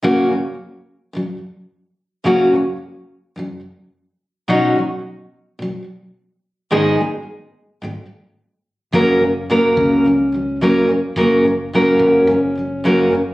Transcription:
X:1
M:4/4
L:1/8
Q:1/4=108
K:F#
V:1 name="Steel-string acoustic guitar" clef=bass
[F,,C,F,A,CF] [F,,C,F,] z2 [F,,C,F,] z3 | [F,,C,F,A,CF] [F,,C,F,] z2 [F,,C,F,] z3 | [B,,F,CDF] [B,,F,] z2 [B,,F,] z3 | [G,,D,G,B,DG] [G,,D,G,] z2 [G,,D,G,] z3 |
[F,,C,F,A,CA] [F,,C,F,] [F,,C,F,A,CA]2 [F,,C,F,] [F,,C,F,] [F,,C,F,A,CA] [F,,C,F,] | [F,,C,F,A,CA] [F,,C,F,] [F,,C,F,A,CA]2 [F,,C,F,] [F,,C,F,] [F,,C,F,A,CA] [F,,C,F,] |]
V:2 name="Fretless electric bass" clef=bass
z8 | z8 | z8 | z8 |
F,,,3 C,,4 z | F,,,3 F,,, F,,,4 |]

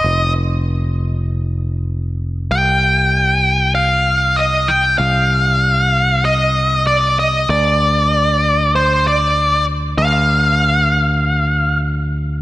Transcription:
X:1
M:4/4
L:1/8
Q:1/4=97
K:Cdor
V:1 name="Lead electric guitar"
e z6 z | g4 f2 e g | f4 e2 d e | d4 c d2 z |
f6 z2 |]
V:2 name="Picked electric bass" clef=bass
F,,,8 | C,,8 | C,,8 | D,,8 |
D,,8 |]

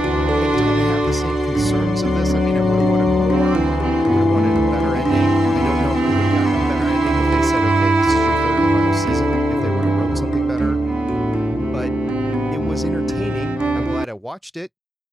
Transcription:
X:1
M:7/4
L:1/16
Q:1/4=120
K:Dmix
V:1 name="Ambient pad"
[Fdc']24- [Fdc']4 | [Gec']24- [Gec']4- | [Gec']24- [Gec']4 | z24 z4 |]
V:2 name="Kalimba"
F2 A2 F4 F2 F2 D4 C2 C4 D4 D2 | E2 G2 E4 E2 E2 D4 C2 C4 D4 D2 | E2 G2 E4 E2 z2 D4 C2 C4 D4 D2 | D4 F2 E4 D2 C2 C4 D2 C4 D2 E2 |]
V:3 name="Cello"
D12- D2 z12 C2- | C2 C2 B,2 A,4 A, B, C3 B, B,3 C4 B,3 E2- | E24 z4 | A,2 B,4 A,2 A,4 C2 B,2 A,4 C4 D2 D2 |]
V:4 name="French horn" clef=bass
E,4 D,6 z2 F,16 | E,24- E,4- | E,6 z2 D,4 E,4 D,4 C,2 E,2 C,4 | A,,8 C,16- C,4 |]
V:5 name="Double bass" clef=bass
D,,4 A,,,4 D,,2 z2 A,,,4 D,,4 A,,,4 D,,2 z2 | D,,4 G,,4 D,,2 z2 G,,4 D,,4 G,,4 D,,2 z2 | D,,4 G,,4 D,,2 z2 G,,4 D,,4 G,,4 D,,2 z2 | D,,2 z2 A,,,4 D,,4 A,,,4 D,,2 z2 A,,,4 D,,4 |]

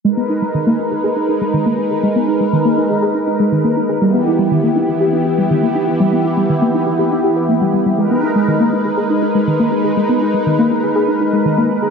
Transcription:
X:1
M:4/4
L:1/16
Q:1/4=121
K:G#m
V:1 name="Analog synth pad"
[G,DAB]16- | [G,DAB]16 | [E,B,E=G]16- | [E,B,E=G]16 |
[G,DAB]16- | [G,DAB]16 |]
V:2 name="Synth arpeggio sound"
G, B, D G, D, A, D G G D D G, D, A, D G | G, B, D G, D, A, D G G D D G, D, A, D G | =G, B, E G, D, A, D =G G D E G, D, A, D G | =G, B, E G, D, A, D =G G D G B A, G, G, G, |
G, B, D G, D, A, D G G D D G, D, A, D G | G, B, D G, D, A, D G G D D G, D, A, D G |]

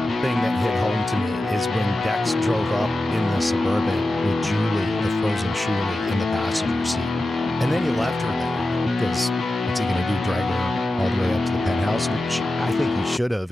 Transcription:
X:1
M:4/4
L:1/8
Q:1/4=109
K:Bdor
V:1 name="Distorted electric guitar" clef=bass
[B,,F,B,] [F,B,] [B,,F,B,] [F,B,] [B,,F,B,] [F,B,] [B,,F,B,] [F,B,] | [E,,B,,E,] [B,,E,] [E,,B,,E,] [B,,E,] [E,,B,,E,] [B,,E,] [E,,B,,E,] [B,,E,] | [A,,E,A,] [E,A,] [A,,E,A,] [E,A,] [A,,E,A,] [E,A,] [A,,E,A,] [E,A,] | [E,,B,,E,] [B,,E,] [E,,B,,E,] [B,,E,] [E,,B,,E,] [B,,E,] [E,,B,,E,] [B,,E,] |
[B,,F,B,] [F,B,] [B,,F,B,] [F,B,] [B,,F,B,] [F,B,] [B,,F,B,] [F,B,] | [E,,B,,E,] [B,,E,] [E,,B,,E,] [B,,E,] [E,,B,,E,] [B,,E,] [E,,B,,E,] [B,,E,] |]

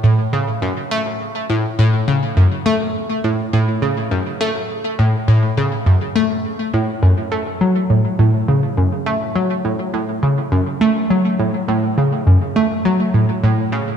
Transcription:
X:1
M:4/4
L:1/8
Q:1/4=103
K:F#m
V:1 name="Synth arpeggio sound" clef=bass
A,, C, F,, A, z A,, A,, C, | F,, A, z A,, A,, C, F,, A, | z A,, A,, C, F,, A, z A,, | F,, A, F, A,, A,, C, F,, A, |
F, A,, A,, C, F,, A, F, A,, | A,, C, F,, A, F, A,, A,, C, |]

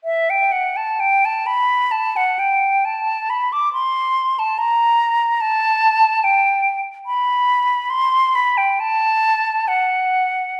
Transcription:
X:1
M:4/4
L:1/16
Q:1/4=68
K:Ador
V:1 name="Flute"
e g f a g a b2 a f g2 a2 b d' | c'3 a ^a4 =a4 g3 z | b4 c'2 b g a4 f4 |]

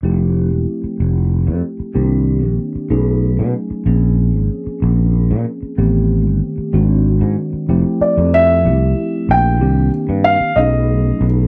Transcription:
X:1
M:6/8
L:1/16
Q:3/8=63
K:Bblyd
V:1 name="Grand piano"
z12 | z12 | z12 | z12 |
z2 d2 e6 g2- | g2 z2 f2 ^d4 z2 |]
V:2 name="Tine electric piano"
[F,A,CEG]12 | [_E,B,CDG]6 [^F,A,^C^D^G]6 | [F,B,C_D_A]12 | [_E,A,=B,CG]6 [E,_A,CD_G]6 |
[F,A,CEG]6 [F,A,CEG]6 | [_E,B,CDG]6 [^F,A,^C^D^G]6 |]
V:3 name="Fretless electric bass" clef=bass
F,,,3 E,,, z2 F,,,3 F,, z2 | C,,3 B,,, z2 =B,,,3 =B,, z2 | B,,,3 _A,,, z2 B,,,3 B,, z2 | A,,,3 G,,, z2 _A,,,3 _A,, z2 |
F,,, z2 F,,3 C,,2 z2 B,,,2 | C,,2 z G,,2 z =B,,,4 B,,,2 |]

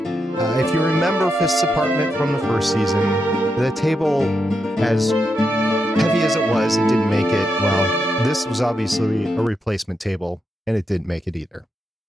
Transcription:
X:1
M:4/4
L:1/16
Q:"Swing" 1/4=102
K:Dm
V:1 name="Violin section"
z2 c2 d4 f4 e2 d2 | B12 z4 | z2 c2 d4 e4 A4 | d12 z4 |]
V:2 name="Trumpet"
z2 A2 A4 d4 c2 B2 | G12 z4 | z2 A2 A4 ^c4 E4 | A12 z4 |]
V:3 name="Nylon-string guitar"
[D,F,CFA]2 [F,CFA] [CFA] [D,F,CFA]2 [F,CFA] [CFA]2 [CFA]2 [CFA] [D,F,CFA]2 [F,CFA] [CFA] | [G,,D,G,B,DB]2 [G,B,DB] [G,B,DB] [G,,D,G,B,DB]2 [G,B,DB] [G,B,DB]2 [G,B,DB]2 [G,B,DB] [G,,D,G,B,DB]2 [G,B,DB] [G,B,DB] | [A,,D,A,DEA]2 [A,DEA] [A,DEA] [A,,D,A,DEA]2 [A,DEA] [A,DEA] [A,,E,A,^CEA] [A,CEA]2 [A,CEA] [A,,E,A,CEA]2 [A,CEA] [A,CEA] | [D,F,CFA]2 [F,CFA] [CFA] [D,F,CFA]2 [F,CFA] [CFA]2 [CFA]2 [CFA] [D,F,CFA]2 [F,CFA] [CFA] |]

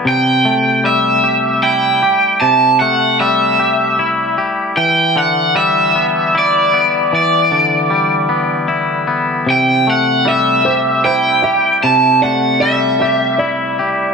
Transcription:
X:1
M:3/4
L:1/8
Q:1/4=76
K:Em
V:1 name="Overdriven electric guitar"
g2 e2 g2 | a f e3 z | g f e2 d2 | d4- d z |
g f e2 g2 | a f e3 z |]
V:2 name="Felt piano"
z6 | z6 | z6 | z6 |
z2 e c c e- | e d d e d2 |]
V:3 name="Clean electric guitar"
C, A, G, G E G | C, A, G, G E G | E, D, G, B, E B, | E, D, G, B, E B, |
C, A, G, G E G | C, A, G, G E G |]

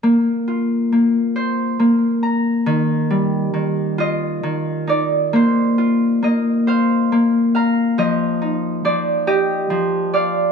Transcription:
X:1
M:6/8
L:1/8
Q:3/8=46
K:Eblyd
V:1 name="Harp"
z6 | z3 e2 d | c2 e f2 f | e2 d e2 d |]
V:2 name="Harp"
B, F B, c B, b | E, G, E, F E, E | B, F B, c B, b | F, E F, G F, f |]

